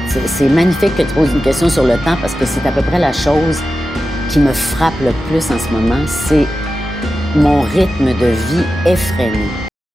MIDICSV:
0, 0, Header, 1, 5, 480
1, 0, Start_track
1, 0, Tempo, 769231
1, 69, Time_signature, 4, 2, 24, 8
1, 6043, End_track
2, 0, Start_track
2, 0, Title_t, "Lead electric guitar"
2, 0, Program_c, 0, 29
2, 0, Note_on_c, 0, 82, 100
2, 67, Note_on_c, 0, 79, 117
2, 75, Note_off_c, 0, 82, 0
2, 301, Note_off_c, 0, 79, 0
2, 308, Note_on_c, 0, 79, 99
2, 789, Note_off_c, 0, 79, 0
2, 791, Note_on_c, 0, 77, 98
2, 1269, Note_on_c, 0, 75, 96
2, 1285, Note_off_c, 0, 77, 0
2, 1498, Note_on_c, 0, 79, 97
2, 1517, Note_off_c, 0, 75, 0
2, 1999, Note_off_c, 0, 79, 0
2, 2007, Note_on_c, 0, 79, 106
2, 2232, Note_off_c, 0, 79, 0
2, 2235, Note_on_c, 0, 77, 93
2, 2480, Note_off_c, 0, 77, 0
2, 2484, Note_on_c, 0, 79, 81
2, 2933, Note_off_c, 0, 79, 0
2, 3444, Note_on_c, 0, 75, 80
2, 3684, Note_off_c, 0, 75, 0
2, 3693, Note_on_c, 0, 77, 85
2, 3920, Note_off_c, 0, 77, 0
2, 3923, Note_on_c, 0, 79, 105
2, 4155, Note_off_c, 0, 79, 0
2, 4163, Note_on_c, 0, 79, 94
2, 4380, Note_off_c, 0, 79, 0
2, 4398, Note_on_c, 0, 77, 93
2, 4642, Note_off_c, 0, 77, 0
2, 4653, Note_on_c, 0, 75, 94
2, 4883, Note_off_c, 0, 75, 0
2, 4891, Note_on_c, 0, 75, 90
2, 5128, Note_off_c, 0, 75, 0
2, 5137, Note_on_c, 0, 79, 105
2, 5353, Note_off_c, 0, 79, 0
2, 5356, Note_on_c, 0, 80, 104
2, 5595, Note_on_c, 0, 82, 97
2, 5600, Note_off_c, 0, 80, 0
2, 5826, Note_off_c, 0, 82, 0
2, 5828, Note_on_c, 0, 84, 108
2, 6043, Note_off_c, 0, 84, 0
2, 6043, End_track
3, 0, Start_track
3, 0, Title_t, "Distorted electric guitar"
3, 0, Program_c, 1, 30
3, 61, Note_on_c, 1, 36, 102
3, 74, Note_on_c, 1, 43, 105
3, 85, Note_on_c, 1, 48, 112
3, 1249, Note_off_c, 1, 48, 0
3, 1252, Note_off_c, 1, 36, 0
3, 1257, Note_on_c, 1, 48, 82
3, 1258, Note_off_c, 1, 43, 0
3, 1267, Note_on_c, 1, 43, 78
3, 1279, Note_on_c, 1, 36, 74
3, 1485, Note_off_c, 1, 36, 0
3, 1489, Note_off_c, 1, 48, 0
3, 1493, Note_on_c, 1, 36, 83
3, 1495, Note_off_c, 1, 43, 0
3, 1506, Note_on_c, 1, 43, 85
3, 1516, Note_on_c, 1, 48, 92
3, 1968, Note_off_c, 1, 36, 0
3, 1974, Note_off_c, 1, 43, 0
3, 1979, Note_off_c, 1, 48, 0
3, 1979, Note_on_c, 1, 39, 97
3, 1991, Note_on_c, 1, 46, 98
3, 2001, Note_on_c, 1, 51, 105
3, 3167, Note_off_c, 1, 51, 0
3, 3171, Note_off_c, 1, 39, 0
3, 3175, Note_off_c, 1, 46, 0
3, 3175, Note_on_c, 1, 51, 93
3, 3183, Note_on_c, 1, 46, 87
3, 3197, Note_on_c, 1, 39, 65
3, 3402, Note_off_c, 1, 39, 0
3, 3408, Note_off_c, 1, 51, 0
3, 3409, Note_on_c, 1, 39, 82
3, 3413, Note_off_c, 1, 46, 0
3, 3422, Note_on_c, 1, 46, 94
3, 3430, Note_on_c, 1, 51, 94
3, 3886, Note_off_c, 1, 39, 0
3, 3892, Note_off_c, 1, 46, 0
3, 3896, Note_off_c, 1, 51, 0
3, 3896, Note_on_c, 1, 44, 103
3, 3907, Note_on_c, 1, 51, 108
3, 3919, Note_on_c, 1, 56, 100
3, 5089, Note_off_c, 1, 44, 0
3, 5092, Note_off_c, 1, 56, 0
3, 5095, Note_off_c, 1, 51, 0
3, 5100, Note_on_c, 1, 56, 81
3, 5110, Note_on_c, 1, 51, 82
3, 5122, Note_on_c, 1, 44, 74
3, 5331, Note_off_c, 1, 56, 0
3, 5336, Note_off_c, 1, 44, 0
3, 5336, Note_off_c, 1, 51, 0
3, 5344, Note_on_c, 1, 44, 85
3, 5350, Note_on_c, 1, 51, 93
3, 5361, Note_on_c, 1, 56, 85
3, 5813, Note_off_c, 1, 44, 0
3, 5816, Note_off_c, 1, 51, 0
3, 5816, Note_on_c, 1, 36, 98
3, 5821, Note_off_c, 1, 56, 0
3, 5825, Note_on_c, 1, 43, 108
3, 5837, Note_on_c, 1, 48, 102
3, 6043, Note_off_c, 1, 36, 0
3, 6043, Note_off_c, 1, 43, 0
3, 6043, Note_off_c, 1, 48, 0
3, 6043, End_track
4, 0, Start_track
4, 0, Title_t, "Fingered electric bass"
4, 0, Program_c, 2, 33
4, 67, Note_on_c, 2, 24, 95
4, 460, Note_off_c, 2, 24, 0
4, 542, Note_on_c, 2, 31, 92
4, 938, Note_off_c, 2, 31, 0
4, 1025, Note_on_c, 2, 31, 94
4, 1419, Note_off_c, 2, 31, 0
4, 1503, Note_on_c, 2, 34, 97
4, 1898, Note_off_c, 2, 34, 0
4, 1989, Note_on_c, 2, 27, 96
4, 2382, Note_off_c, 2, 27, 0
4, 2462, Note_on_c, 2, 31, 99
4, 2858, Note_off_c, 2, 31, 0
4, 2947, Note_on_c, 2, 24, 96
4, 3340, Note_off_c, 2, 24, 0
4, 3415, Note_on_c, 2, 27, 91
4, 3813, Note_off_c, 2, 27, 0
4, 3911, Note_on_c, 2, 32, 101
4, 4303, Note_off_c, 2, 32, 0
4, 4391, Note_on_c, 2, 39, 98
4, 4783, Note_off_c, 2, 39, 0
4, 4871, Note_on_c, 2, 39, 100
4, 5263, Note_off_c, 2, 39, 0
4, 5348, Note_on_c, 2, 41, 90
4, 5741, Note_off_c, 2, 41, 0
4, 5831, Note_on_c, 2, 24, 101
4, 6043, Note_off_c, 2, 24, 0
4, 6043, End_track
5, 0, Start_track
5, 0, Title_t, "Drums"
5, 67, Note_on_c, 9, 36, 127
5, 67, Note_on_c, 9, 49, 93
5, 129, Note_off_c, 9, 49, 0
5, 130, Note_off_c, 9, 36, 0
5, 305, Note_on_c, 9, 49, 67
5, 367, Note_off_c, 9, 49, 0
5, 540, Note_on_c, 9, 49, 91
5, 547, Note_on_c, 9, 38, 114
5, 603, Note_off_c, 9, 49, 0
5, 610, Note_off_c, 9, 38, 0
5, 785, Note_on_c, 9, 49, 60
5, 788, Note_on_c, 9, 36, 87
5, 847, Note_off_c, 9, 49, 0
5, 850, Note_off_c, 9, 36, 0
5, 1028, Note_on_c, 9, 36, 126
5, 1028, Note_on_c, 9, 49, 90
5, 1090, Note_off_c, 9, 49, 0
5, 1091, Note_off_c, 9, 36, 0
5, 1270, Note_on_c, 9, 49, 58
5, 1332, Note_off_c, 9, 49, 0
5, 1510, Note_on_c, 9, 49, 79
5, 1517, Note_on_c, 9, 38, 106
5, 1572, Note_off_c, 9, 49, 0
5, 1579, Note_off_c, 9, 38, 0
5, 1745, Note_on_c, 9, 49, 63
5, 1749, Note_on_c, 9, 36, 94
5, 1807, Note_off_c, 9, 49, 0
5, 1811, Note_off_c, 9, 36, 0
5, 1982, Note_on_c, 9, 49, 92
5, 1987, Note_on_c, 9, 36, 127
5, 2045, Note_off_c, 9, 49, 0
5, 2049, Note_off_c, 9, 36, 0
5, 2228, Note_on_c, 9, 49, 63
5, 2290, Note_off_c, 9, 49, 0
5, 2464, Note_on_c, 9, 49, 90
5, 2471, Note_on_c, 9, 38, 127
5, 2526, Note_off_c, 9, 49, 0
5, 2533, Note_off_c, 9, 38, 0
5, 2702, Note_on_c, 9, 49, 65
5, 2706, Note_on_c, 9, 36, 90
5, 2765, Note_off_c, 9, 49, 0
5, 2769, Note_off_c, 9, 36, 0
5, 2946, Note_on_c, 9, 36, 124
5, 2947, Note_on_c, 9, 49, 97
5, 3008, Note_off_c, 9, 36, 0
5, 3009, Note_off_c, 9, 49, 0
5, 3186, Note_on_c, 9, 36, 82
5, 3187, Note_on_c, 9, 49, 66
5, 3249, Note_off_c, 9, 36, 0
5, 3249, Note_off_c, 9, 49, 0
5, 3425, Note_on_c, 9, 49, 81
5, 3431, Note_on_c, 9, 38, 105
5, 3487, Note_off_c, 9, 49, 0
5, 3494, Note_off_c, 9, 38, 0
5, 3663, Note_on_c, 9, 49, 66
5, 3667, Note_on_c, 9, 36, 94
5, 3726, Note_off_c, 9, 49, 0
5, 3729, Note_off_c, 9, 36, 0
5, 3904, Note_on_c, 9, 49, 98
5, 3907, Note_on_c, 9, 36, 127
5, 3966, Note_off_c, 9, 49, 0
5, 3969, Note_off_c, 9, 36, 0
5, 4140, Note_on_c, 9, 49, 66
5, 4202, Note_off_c, 9, 49, 0
5, 4381, Note_on_c, 9, 49, 92
5, 4388, Note_on_c, 9, 38, 121
5, 4443, Note_off_c, 9, 49, 0
5, 4450, Note_off_c, 9, 38, 0
5, 4627, Note_on_c, 9, 49, 64
5, 4629, Note_on_c, 9, 36, 92
5, 4689, Note_off_c, 9, 49, 0
5, 4691, Note_off_c, 9, 36, 0
5, 4871, Note_on_c, 9, 36, 126
5, 4872, Note_on_c, 9, 49, 85
5, 4934, Note_off_c, 9, 36, 0
5, 4935, Note_off_c, 9, 49, 0
5, 5117, Note_on_c, 9, 49, 59
5, 5180, Note_off_c, 9, 49, 0
5, 5354, Note_on_c, 9, 49, 75
5, 5361, Note_on_c, 9, 38, 114
5, 5416, Note_off_c, 9, 49, 0
5, 5423, Note_off_c, 9, 38, 0
5, 5587, Note_on_c, 9, 49, 59
5, 5591, Note_on_c, 9, 36, 91
5, 5649, Note_off_c, 9, 49, 0
5, 5653, Note_off_c, 9, 36, 0
5, 5830, Note_on_c, 9, 49, 94
5, 5832, Note_on_c, 9, 36, 127
5, 5893, Note_off_c, 9, 49, 0
5, 5894, Note_off_c, 9, 36, 0
5, 6043, End_track
0, 0, End_of_file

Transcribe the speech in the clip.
c'est magnifique que tu poses une question sur le temps parce que c'est à peu près la chose qui me frappe le plus en ce moment, c'est mon rythme de vie effréné